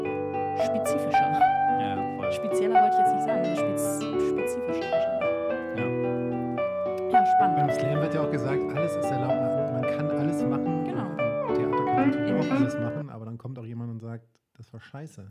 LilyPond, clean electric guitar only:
\new Staff \with { instrumentName = "Clean electric guitar" } { \time 4/4 \key d \major \tempo 4 = 110 b'4 e''8 d''8 g''8 g''4 r8 | d''4 fis''4 e''8 d''4 r8 | b'4 e''8 d''8 c''8 b'4 r8 | d''4 fis''4 e''8 d''4 r8 |
d''4 e''4 d''4. r8 | r8 d''8 a'8 b'16 fis'16 d'4 d'4 | }